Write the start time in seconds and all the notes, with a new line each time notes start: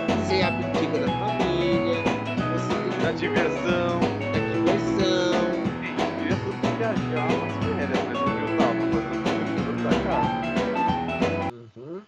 Already playing: E2 E5
0.08 F#1 A2 E3 F#3 A3 C#4 F#4, snare, ride
0.28 A2 E3 G#5, snare, ride
0.40 G#1 E2 B2 E5, kick, ride
0.61 E2 B2 C#5, ride
0.73 A1 E2 C#3 E3 G#3 C#4 E4, snare, ride
0.93 E2 B2 C#4 E4 B4, ride
1.06 B1 E2 B2 G#5, kick, ride
1.26 E2 B2 E5, ride
1.39 C#2 E2 C#3 E3 G#3 C#4 E4, snare, ride
1.60 E2 B2 C#5, snare, ride
1.72 E2 G#2 B2, kick, ride
1.92 E2 B2 B4, ride
2.05 E2 A2 C#3, kick, snare, ride
2.25 E2 B2 E5, ride
2.37 B2 F#3 D#5, kick, ride
2.57 B2 F#3, ride
2.69 B2 D#3 G#3 B3 F#4, snare, ride
2.89 B2 F#3 B3 F#4, snare
2.99 E2, snare
3.03 E2 G#2 B2, kick, ride
3.23 E2 B2 G#4, ride
3.34 C#2 E2 C#3 E3 G#3 C#4 E4 B4, snare, ride
3.55 E2 B2 C#4 E4 C#5, ride
3.68 B1 E2 F#2 B2 E5, kick, ride
3.88 E2 B2, ride
4.01 G#1 E2 G#2 C#3, snare, ride
4.21 E2 B2 C#5, snare, ride
4.33 A1 A2 E3 A4, kick, ride
4.53 A2 E3 E4, ride
4.66 B1 A2 E3 F#3 A3 C#4 F#4, kick, snare, ride
4.86 A2 E3 C#4 F#4, ride
4.99 C#2 E2 A2 E3, kick, ride
5.19 A2 E3, ride
5.31 D2 A2 E3 F#3 A3 C#4 F#4, snare, ride
5.51 A2 E3 C#4 F#4, ride
5.64 E2 B2, kick, ride
5.85 E2 B2, ride
5.96 E2 F#2 C#3 E3 G#3 C#4 E4, snare, ride
6.17 E2 B2 C#4 E4, ride
6.30 E2 G#2 B2, kick, ride
6.50 E2 B2, ride
6.62 E2 A#2 C#3 E3 G#3 C#4 E4, snare, ride
6.82 E2 B2 C#4 E4, ride
6.96 E2 B2, kick, ride
7.16 E2 B2 G#4, ride
7.28 E2 G#2 C#3 E3 G#3 C#4 E4 B4, kick, snare, ride
7.49 E2 B2 C#4 E4 C#5, ride
7.61 E2 F#2 B2 E5, kick, ride
7.81 E2 B2, ride
7.93 E2 G#2 C#3, snare, ride
8.13 E2 B2 C#5, snare, ride
8.26 A1 A2 E3 A4, kick, ride
8.46 A2 E3 E4, ride
8.58 B1 A2 E3 F#3 A3 C#4 F#4, snare, ride
8.79 A2 E3 C#4 F#4, ride
8.91 C#2 E2 A2 E3, kick, ride
9.12 A2 E3, ride
9.24 A1 A2 E3 F#3 A3 C#4 F#4, snare, ride
9.43 A2 E3 C#4 F#4, snare, ride
9.56 A#1 A#2 F3, kick, ride
9.77 A#2 F3, ride
9.89 C2 A#2 E3 G3 C#4 E4, kick, snare, ride
10.10 A#2 F3 A5, ride
10.21 C#2 A#2 E3 F3 G5, kick, ride
10.42 A#2 F3 E5, ride
10.53 D#2 A#2 E3 G3 C#4 E4 B4, snare, ride
10.74 A#2 F3 C#4 E4 A5, snare, ride
10.86 E2 B2 G5, kick, ride
11.08 E2 B2 E5, ride
11.19 E2 F#2 C#3 E3 G#3 C#4 E4 B4, snare, ride
11.40 E2 B2 C#4 E4 G5, ride